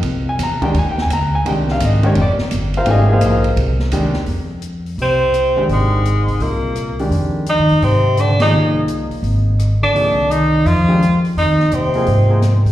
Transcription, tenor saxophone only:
X:1
M:4/4
L:1/8
Q:"Swing" 1/4=170
K:Fdor
V:1 name="Tenor saxophone"
z8 | z8 | z8 | z4 C4 |
A,4 B,3 z | z2 E2 C2 D E- | E2 z4 z D- | D2 E2 F3 z |
E2 C4- C z |]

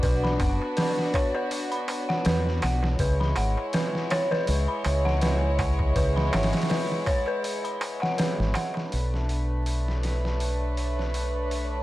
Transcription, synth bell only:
X:1
M:4/4
L:1/16
Q:"Swing 16ths" 1/4=81
K:Bdor
V:1 name="Synth bell"
B b f z B2 c B2 b z f B z f z | B b f z B2 c B2 b z f B z f z | B b f z B2 c B2 b z f B z f z | z16 |]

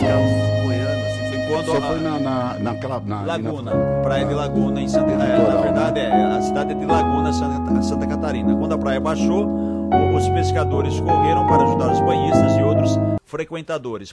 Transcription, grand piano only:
X:1
M:4/4
L:1/8
Q:1/4=75
K:C#m
V:1 name="Grand piano"
z8 | [Cc]3 [Dd] [Ee]2 [Ff]2 | [Gg]8 | [Ff]3 [Gg] [_B_b] [=G=g] [Ee] [Dd] |]
V:2 name="Grand piano" clef=bass
[G,,,^B,Gd]8 | C,,2 [G,E]2 G,2 [G,E]2 | E,,2 [G,CE]2 [G,CE]2 [G,CE]2 | F,,,2 [D,A,D]2 [=G,,,E,_B,_D]2 [^G,,,^D,G,^B,]2 |]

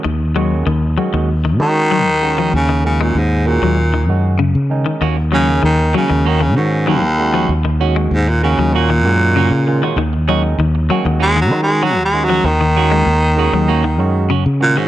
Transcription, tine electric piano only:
X:1
M:4/4
L:1/8
Q:1/4=97
K:Ebm
V:1 name="Tine electric piano"
z [E,A,DG] z [E,A,DG] z [E,A,DG] z [E,A,DG] | z [E,A,DG] z [E,A,DG] z [E,A,DG] z [E,A,DE] | z [E,A,DA] z [E,A,DG] z [E,A,DG] z [E,A,DG] | z [E,A,DG] z [E,A,DG] z [E,A,DG] z [E,A,DF] |
z [E,A,DE] z [E,A,DG] z [E,A,DG] z [E,A,DG] | z [E,A,DG] z [E,A,DA] z [E,A,DG] z [E,A,DG] |]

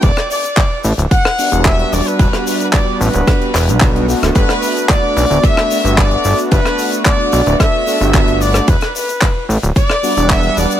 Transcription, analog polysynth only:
X:1
M:4/4
L:1/16
Q:1/4=111
K:Em
V:1 name="Analog polysynth"
z8 z2 [G,B,DF] [G,B,DF]4- [G,B,DF]- | [G,B,DF]8- [G,B,DF]2 z [G,B,DF]2 [G,B,DF] [A,B,DF]2- | [A,B,DF]8- [A,B,DF]2 [A,B,DF] [A,B,DF]4- [A,B,DF]- | [A,B,DF]8- [A,B,DF]2 [A,B,DF] [A,B,DF]4- [A,B,DF] |
z8 z2 [G,B,DF] [G,B,Df]4- [G,B,Df] |]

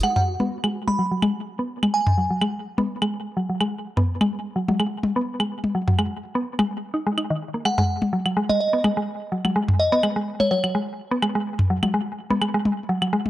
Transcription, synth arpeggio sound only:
X:1
M:4/4
L:1/16
Q:"Swing 16ths" 1/4=126
K:G#m
V:1 name="Synth arpeggio sound" clef=bass
G, z2 B, z G, z2 F, F, G, z2 B, z G, | z2 F, F, G, z2 B, z G, z2 F, F, G, z | z B, z G, z2 F, F, G, z2 B, z G, z2 | F, F, G, z2 B, z G, z2 D G, D D, z A, |
G, G, z2 F, F, G, z2 B, G, G, z2 F, F, | G, z2 B, G, G, z2 F, F, G, z2 B, G, G, | z2 F, F, G, z2 B, G, G, z2 F, F, G, z |]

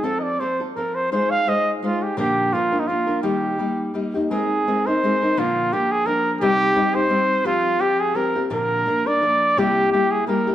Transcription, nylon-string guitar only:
X:1
M:3/4
L:1/8
Q:"Swing" 1/4=171
K:Ablyd
V:1 name="Nylon-string guitar"
[F,CF=A]2 [F,CFA] [CFA] [F,CFA]2 | [A,EFc]2 [A,EFc]2 [A,EFc]2 | [B,,D,F,B,DB]2 [F,B,DB] [F,B,DB] [F,B,DB] [F,B,DB] | [E,G,B,EG]2 [G,B,EG]2 [G,B,EG] [B,EG] |
[A,CEB]2 [A,CEB] [CEB] [A,CEB] [CEB] | [B,,D,F,B,DB]2 [F,B,DB]2 [F,B,DB]2 | [C,G,CEG]2 [G,CEG] [CEG] [G,CEG]2 | [F,CFG]2 [F,CFG]2 [F,CFG] [CFG] |
[B,,D,F,B,DB]2 [F,B,DB] [F,B,DB] [F,B,DB]2 | [C,G,B,=EG]2 [G,B,EG]2 [G,B,EG] [B,EG] |]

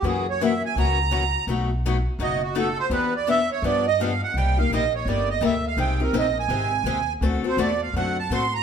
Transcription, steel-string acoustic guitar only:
X:1
M:4/4
L:1/16
Q:"Swing" 1/4=167
K:G
V:1 name="Steel-string acoustic guitar"
[^C,E,^A,^CF]2 z2 [C,E,A,CF] z3 [C,E,A,CF]2 z2 [C,E,A,CF] z3 | [B,,F,A,^DF]2 z2 [B,,F,A,DF] z3 [B,,F,A,DF]2 z2 [B,,F,A,DF] z3 | [E,B,DG]2 z2 [E,B,DG] z3 [D,=F,B,DG]2 z2 [D,F,B,DG] z3 | [K:Cm] [C,G,B,EG]2 [B,EG]2 [C,G,B,EG] z3 [C,G,B,EG]2 z2 [C,G,B,EG] z3 |
[C,A,CEG]2 [CEG]2 [C,A,CEG] z3 [C,A,CEG]2 z2 [C,A,CEG] z3 | [D,=A,C^F=A]2 [CFA]2 [D,A,CFA] z3 [D,A,CFA]2 z2 [D,A,CFA] z3 |]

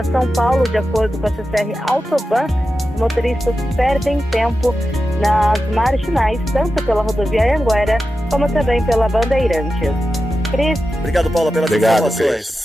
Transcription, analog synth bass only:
X:1
M:4/4
L:1/16
Q:"Swing 16ths" 1/4=98
K:Db
V:1 name="Analog synth bass" clef=bass
E,,3 E,,3 B,,,4 z6 | D,,3 D,,3 A,,,4 D,,6 | D,,3 D,,3 A,,,4 A,,,6 | B,,,3 B,,,3 F,,,4 B,,,6 |
B,,,3 B,,,3 F,,,4 z6 |]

